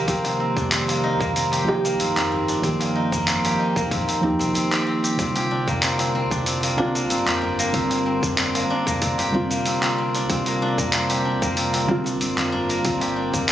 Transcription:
Already playing: D#3 F3 A#3 D#4 G4
0.06 C2 D#3 F3 A#3 C4 G4, kick, open hi-hat, cabasa
0.24 C4, open hi-hat, darbuka tek, cabasa
0.40 C4
0.57 D4, kick, darbuka dum, cabasa
0.72 C4, clap, open hi-hat, darbuka tek, cabasa
0.89 A#3, open hi-hat, darbuka tek, cabasa
1.04 D#4
1.20 C2 A#3, kick, darbuka dum, cabasa
1.36 C4, open hi-hat, cabasa
1.52 G4, open hi-hat, darbuka ka, cabasa
1.65 C2 F3 A#3 D#4, darbuka tek
1.69 G4
1.85 A#3, open hi-hat, darbuka ka, cabasa
1.99 G1 C4, open hi-hat, cabasa
2.17 C4, clap, open hi-hat, darbuka dum, cabasa
2.32 G1 C4
2.48 D4, open hi-hat, cabasa
2.61 D#3 F3 A#3 C4 G4, kick, open hi-hat, cabasa
2.80 A#3, open hi-hat, darbuka ka, darbuka tek, cabasa
2.95 D#4
3.12 A#3, kick, darbuka dum, cabasa
3.28 C4, clap, open hi-hat, darbuka tek, cabasa
3.45 G4, open hi-hat, darbuka tek, cabasa
3.60 D#4
3.76 C2 A#3, kick, darbuka ka, darbuka dum, cabasa
3.91 A#1 C4, kick, open hi-hat, cabasa
4.08 C4, open hi-hat, darbuka ka, cabasa
4.21 D#2 F3 A#3 C4 D#4, darbuka dum
4.25 G4
4.39 C2 C4, open hi-hat, darbuka ka, cabasa
4.55 C4, open hi-hat, cabasa
4.72 G4, clap, open hi-hat, darbuka ka, cabasa
4.87 C4
5.04 G4, open hi-hat, cabasa
5.17 C2 D3 G3 C4 F4, kick, open hi-hat, cabasa
5.36 G4, open hi-hat, darbuka tek, cabasa
5.51 D4
5.67 A#3, kick, darbuka dum, cabasa
5.82 C4, clap, open hi-hat, darbuka tek, cabasa
5.99 C4, open hi-hat, darbuka tek, cabasa
6.15 C4
6.31 C2 D4, kick, darbuka dum, cabasa
6.46 C4, open hi-hat, cabasa
6.61 A#3, open hi-hat, darbuka ka, cabasa
6.76 C2 D3 G3 C4 D4 F4, darbuka tek
6.95 A#3, open hi-hat, darbuka ka, cabasa
7.10 G1 C4, open hi-hat, cabasa
7.26 G4, clap, open hi-hat, darbuka dum, cabasa
7.42 G1 D4
7.59 A#3, open hi-hat, cabasa
7.72 D3 G3 C4, kick, open hi-hat, cabasa
7.76 F4
7.89 C4, open hi-hat, darbuka ka, darbuka tek, cabasa
8.06 C4
8.21 D4, kick, darbuka dum, cabasa
8.37 C4, clap, open hi-hat, darbuka tek, cabasa
8.55 A#3, open hi-hat, darbuka tek, cabasa
8.70 D4
8.86 C2 A#3, kick, darbuka ka, darbuka dum, cabasa
9.02 C4, kick, open hi-hat, cabasa
9.18 G1 G4, open hi-hat, darbuka ka, cabasa
9.32 C2 D3 G3 C4 D4, darbuka dum
9.36 F4
9.50 A#3, open hi-hat, darbuka ka, cabasa
9.66 C4, open hi-hat, cabasa
9.81 C4, clap, open hi-hat, darbuka ka, cabasa
9.98 C4
10.15 D4, open hi-hat, cabasa
10.28 C2 D3 G3 C4 F4, kick, open hi-hat, cabasa
10.46 A#3, open hi-hat, darbuka tek, cabasa
10.62 D4
10.78 A#3, kick, darbuka dum, cabasa
10.92 C4, clap, open hi-hat, darbuka tek, cabasa
11.10 G4, open hi-hat, darbuka tek, cabasa
11.25 D4
11.42 C2 A#3, kick, darbuka dum, cabasa
11.57 C4, open hi-hat, cabasa
11.73 C4, open hi-hat, darbuka ka, cabasa
11.87 C2 D3 G3 C4 F4, darbuka tek
12.04 D4, open hi-hat, darbuka ka, cabasa
12.21 G1 C4, open hi-hat, cabasa
12.37 A#3, clap, open hi-hat, darbuka dum, cabasa
12.52 G1 D4
12.69 A#3, open hi-hat, cabasa
12.83 D3 G3 C4 F4, kick, open hi-hat, cabasa
13.01 G4, open hi-hat, darbuka ka, darbuka tek, cabasa
13.16 D4
13.32 A#3, kick, open hi-hat, darbuka dum, cabasa
13.48 C4, clap, open hi-hat, darbuka tek

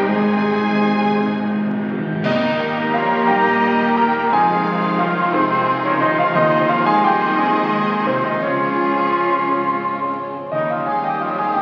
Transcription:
Already playing: G#1 C3 C4 D#4 G4
0.04 G#2 G#3 G#4 G#5
0.09 G#1 G#2 G#4 C5
0.20 G#2
0.27 G#2
0.35 G#2
0.43 G#2
0.51 G#2
0.59 G#2
0.66 G#2
0.73 G#2
0.81 G#2
0.89 G#2
0.96 G#2
1.04 G#2
1.11 G#2
1.16 G#2 C4 D#4 G#4
1.27 G#2
1.35 G#2
1.43 G#2
1.51 G#2
1.59 G#2
1.66 G#2
1.74 G#2
1.82 G#2
1.91 G#2
1.98 G#2
2.06 G#2
2.15 G#2
2.23 D#2 D#3 G3 A#3 D#4 G4 A#4 D#5 A#5, concert bass drum, crash
2.43 A#3
2.60 D#4
2.77 A#3
2.93 F3 G3 F4 C#5 F5
3.11 A#3
3.27 A#1 G3 A#3 D#4 G4 D#5 G5
3.46 A#3
3.62 G3
3.81 A#3
3.96 A#3 D#4 A#4 G5 A#5
4.15 A#3
4.29 F2 C3 F3 G#3 D#4 F4 G#4 F5 G#5 C6
4.47 C4
4.66 G#3
4.82 C4
4.98 F3 G#3 F4 C#5 F5
5.18 C4
5.32 C2 C3 G#3 C4 D#4 G#4 C5
5.51 C4
5.67 G#3
5.82 C#3 C4 C#4 A#4 C#5
5.99 D#3 G#3 D#4 C5 D#5
6.17 F3 C4 F4 C#5 F5
6.33 D#2 D#3 G#3 D#4 G#4 C5 D#5
6.49 C4
6.67 F3 G#3 F4 C#5 F5
6.84 G#3 C4 G#4 F5 G#5
7.01 G3 G#3 G4 D#5 G5
7.20 C4
7.35 D#2 G#3 C4 D#4 G#4 D#5 G#5
7.53 C4
7.69 G#3
7.88 C4
8.04 C3 G#3 C4 G#4 C5
8.22 D#3 C4 D#4 C5 D#5
8.39 C#2 C#3 F3 G#3 C#4 F4 G#4 C#5 C6
8.43 C#4
8.57 C4
8.75 C#4
8.93 C4
9.11 G#3
9.29 C4
9.46 G#1 C#4 F4 G#4
9.64 C4
9.82 G#3
10.00 C4
10.17 C#4
10.33 C4
10.50 D#2 D#3 G3 D#4 G4 A#4 D#5 D#6
10.69 F3 A#3 F4 C#5 F5
10.84 G#3 D#4 F5 G#5
10.89 G#4
11.02 G3 A#3 D#5 G5
11.06 G4
11.20 F3 G3 F4 C#5 F5
11.36 G#3 A#3 G#4 F5 G#5
11.54 A#1 G3 A#3 D#4 G4 D#5 G5

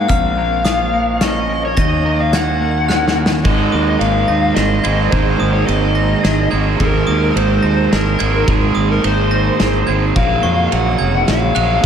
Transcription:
Already playing: A#3
0.07 A#1 A#2 F3 A#3 C#4 F5 F6, kick, closed hi-hat
0.38 A#3
0.65 F4 D#6, snare, closed hi-hat
0.94 A#3
1.21 C#4 D#5 C#6, snare, closed hi-hat
1.50 A#3
1.65 C#5
1.77 D#2 D#3 F#4 D#5 A#6, kick, closed hi-hat
2.05 A#3
2.20 F5
2.33 F#4 F#5 G#6, snare, closed hi-hat
2.61 A#3
2.88 C#4 F#6, snare
3.08 snare
3.17 A#3
3.26 snare
3.44 G#1 G#2 D#3 G#3 D#4 A#4 C5 D#5, kick, crash
3.72 D#2 A#3 D#6
3.99 G#1 A#3 F5, ride
4.28 D#2 D#4 A#6
4.55 G#1 G#4 D#5, snare, ride
4.84 G#1 G#2 D#3 G#3 C5 G#6, ride
5.11 G#1 G#2 D#3 G#3 C5, kick, ride
5.40 G#1 A#3 D#6
5.53 C#5
5.66 G#1 A#3 D#5, ride
5.95 D#4 A#6
6.23 G#1 G#4, snare, ride
6.50 G#1 G#2 D#3 G#3 C5 G#6
6.79 G#1 G#2 D#3 G#3 A#4, kick, ride
7.07 D#2 A#3 D#6
7.36 G#1 A#3 C5, ride
7.63 D#2 D#4 A#6
7.91 G#1 G#4 A#4, snare, ride
8.19 G#1 G#2 D#3 G#3 C5 G#6, ride
8.47 G#1 G#2 D#3 G#3 G#4, kick, ride
8.75 G#1 A#3 D#6
8.91 A#4
9.03 G#1 A#3 C5, ride
9.31 D#4 A#6
9.59 G#1 G#4, snare, ride
9.87 G#1 G#2 D#3 G#3 C5 G#6
10.15 A#1 F#2 A#2 C#3 F#3 A#3 G#4 C#5 F5, kick, ride
10.43 F2 F#3 C#6
10.71 A#1 A#3 F#5, ride
10.99 F1 C#4 G#6
11.28 A#1 F5, snare, ride
11.55 A#1 F#2 C#3 F#3 C#5 F#6, ride

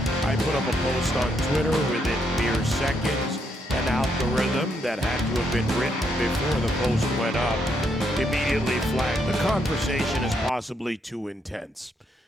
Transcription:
0.06 F1 F2 C3 F3, kick, crash
0.22 D1 D2 A2, kick, crash
0.38 C2 C3 G3 C4, snare, crash
0.56 crash
0.72 F1 F2 C3 F3, kick, crash
0.89 crash
1.06 D1 D2 A2 D3, kick, crash
1.22 D1 D2 A2, kick, crash
1.39 F1 F2 C3 F3, kick, crash
1.55 D1 D2 A2, kick, crash
1.72 C2 C3 G3 C4, snare, crash
1.88 crash
2.05 F1 F2 C3 F3, kick, crash
2.21 crash
2.38 D1 D2 A2 D3, kick, crash
2.55 D1 D2 A2, kick, crash
2.71 F1 F2 C3 F3, kick, crash
2.88 D1 D2 A2, kick, crash
3.04 C2 C3 G3 C4, snare, crash
3.21 crash
3.38 crash
3.54 crash
3.71 D1 D2 A2 D3, kick, crash
3.87 D1 D2 A2, kick, crash
4.04 F1 F2 C3 F3, kick, crash
4.20 D1 D2 A2, kick, crash
4.37 C2 C3 G3 C4, snare, crash
4.54 crash
4.70 crash
4.87 crash
5.03 D1 D2 A2 D3, kick, crash
5.19 D1 D2 A2, kick, crash
5.36 F1 F2 C3 F3, kick, crash
5.52 D1 D2 A2, kick, crash
5.68 C2 C3 G3 C4, snare, crash
5.86 crash
6.02 F1 F2 C3 F3, kick, crash
6.19 crash
6.35 D1 D2 A2 D3, kick, crash
6.51 D1 D2 A2, kick, crash
6.68 F1 F2 C3 F3, kick, crash
6.84 D1 D2 A2, kick, crash
7.01 C2 C3 G3 C4, snare, crash
7.18 crash
7.34 F1 F2 C3 F3, high tom
7.51 floor tom
7.67 D1 D2 A2 D3, kick, crash
7.83 D1 D2 A2 A4, kick, crash
8.00 G1 G2 D3 G3 C5, snare, crash
8.17 D1 D2 A2 D5, kick, crash
8.33 D1 D2 A2 D3, kick, crash
8.49 D1 D2 A2, kick, crash
8.66 F1 F2 C3 F3, snare, crash
8.83 D1 D2 A2 A4, kick, crash
8.99 D1 D2 A2 D3 C5, kick, crash
9.15 D1 D2 A2 D5, kick, crash
9.32 G1 G2 D3 G3, snare, crash
9.49 D1 D2 A2, kick, crash
9.65 D1 D2 A2 D3, kick, crash
9.82 D1 D2 A2, kick, crash
9.98 F1 F2 C3 F3, snare, crash
10.04 D5
10.09 F5
10.14 D1 D2 A2 A5, kick, crash
10.22 G5
10.31 D1 D2 A2 D3 F5, kick, crash
10.40 E5

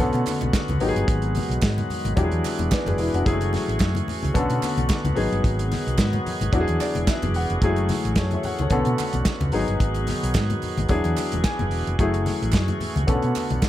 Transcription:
Already playing: A3 C#4 F#4
0.00 D3 B3 C#4 A4, low conga
0.13 B2, closed hi-hat, muted conga
0.26 clap, open hi-hat, high conga
0.41 B1, closed hi-hat, high conga
0.53 kick, snare, clap, closed hi-hat, muted conga
0.68 C#2, closed hi-hat, high conga, low conga
0.80 G#1 D#3 F#3 G#3 B3 D#4 G4, open hi-hat
0.88 G#4
0.95 G1, closed hi-hat
1.08 G#1, kick, closed hi-hat, muted conga
1.22 closed hi-hat
1.35 open hi-hat, high conga
1.49 B1, closed hi-hat
1.62 G#2, kick, snare, clap, closed hi-hat
1.78 closed hi-hat, muted conga, high conga
1.90 open hi-hat, low conga
2.05 G#1, closed hi-hat, high conga
2.16 E1 E3 F#3 B3 D4 E4 F#4 G4, kick, closed hi-hat, low conga
2.24 G#4
2.31 E2, closed hi-hat
2.45 clap, open hi-hat, high conga
2.59 E1, closed hi-hat, high conga
2.72 B4 D5, kick, snare, clap, closed hi-hat, muted conga
2.86 F#1 G#4 B4, closed hi-hat, muted conga, high conga, low conga
2.98 E1 E4 G#4, open hi-hat
3.14 F1 D4 F#4, closed hi-hat
3.25 F#1 F#3 G#3 A3 C#4 E4 G#4, kick, closed hi-hat, muted conga
3.32 A3
3.41 closed hi-hat, muted conga
3.53 snare, open hi-hat, high conga
3.68 A1, closed hi-hat
3.80 F#2, kick, snare, clap, closed hi-hat
3.95 closed hi-hat, high conga
4.08 open hi-hat, low conga
4.23 C#2, closed hi-hat, high conga
4.34 B1 D3 B3 C#4 A4, kick, closed hi-hat, muted conga, low conga
4.50 B2, closed hi-hat, muted conga
4.63 clap, open hi-hat, high conga
4.77 B1, closed hi-hat, high conga
4.90 kick, snare, clap, closed hi-hat
5.04 C#2, closed hi-hat, muted conga, high conga, low conga
5.15 G#1 D#3 F#3 B3 D#4 G#4, open hi-hat
5.32 G1, closed hi-hat
5.44 G#1, kick, closed hi-hat, muted conga
5.59 closed hi-hat, muted conga
5.72 snare, open hi-hat, high conga
5.87 B1, closed hi-hat
5.98 G#2, kick, snare, clap, closed hi-hat, muted conga
6.13 closed hi-hat, muted conga, high conga
6.26 open hi-hat, low conga
6.41 G#1, closed hi-hat, high conga
6.52 E1 E3 F#3 D4 E4 F#4, kick, closed hi-hat, low conga
6.60 G#4
6.68 E2, closed hi-hat, muted conga
6.80 D5, clap, open hi-hat, high conga
6.95 E1, closed hi-hat, high conga
7.07 E5, kick, snare, clap, closed hi-hat
7.22 F#1, closed hi-hat, muted conga, high conga, low conga
7.34 E1 F#5, open hi-hat
7.50 F1, closed hi-hat
7.62 F#1 F#3 G#3 A3 C#4 E4 G#4, kick, closed hi-hat
7.69 A3
7.76 closed hi-hat, muted conga
7.89 snare, open hi-hat, high conga
8.05 A1, closed hi-hat
8.16 F#2 A4 C#5, kick, snare, clap, closed hi-hat
8.31 C#5 E5, closed hi-hat, high conga
8.43 F#5, open hi-hat, low conga
8.59 C#2 A4 C#5, closed hi-hat, high conga
8.70 B1 D3 B3 C#4 A4, kick, closed hi-hat, muted conga, low conga
8.85 B2, closed hi-hat, muted conga
8.98 clap, open hi-hat, high conga
9.13 B1, closed hi-hat, high conga
9.25 kick, snare, clap, closed hi-hat, muted conga
9.40 C#2, closed hi-hat, muted conga, high conga, low conga
9.52 G#1 D#3 F#3 B3 D#4 G#4, open hi-hat
9.68 G1, closed hi-hat
9.80 G#1, kick, closed hi-hat, muted conga
9.94 closed hi-hat, muted conga
10.07 snare, open hi-hat, high conga
10.23 B1, closed hi-hat
10.34 G#2, kick, snare, clap, closed hi-hat, muted conga
10.50 closed hi-hat, high conga
10.62 open hi-hat, low conga
10.77 G#1, closed hi-hat, high conga
10.89 E1 E3 F#3 D4 E4 G#4, kick, closed hi-hat, low conga
11.04 E2, closed hi-hat, muted conga
11.17 clap, open hi-hat, high conga
11.32 E1, closed hi-hat, high conga
11.44 G#5, kick, snare, clap, closed hi-hat, muted conga
11.59 F#1, closed hi-hat, high conga, low conga
11.71 E1, open hi-hat
11.87 F1, closed hi-hat
11.99 F#1 F#3 A3 C#4 E4 G#4, kick, closed hi-hat
12.14 closed hi-hat, muted conga
12.26 snare, open hi-hat, high conga
12.42 A1, closed hi-hat
12.52 F#2, kick, snare, clap, closed hi-hat, muted conga
12.68 closed hi-hat, muted conga, high conga
12.80 open hi-hat, low conga
12.96 C#2, closed hi-hat, high conga
13.07 B1 D3 A3 B3 C#4 A4, kick, closed hi-hat, muted conga, low conga
13.22 B2, closed hi-hat
13.36 clap, open hi-hat, high conga
13.50 B1, closed hi-hat, high conga
13.62 kick, snare, clap, closed hi-hat

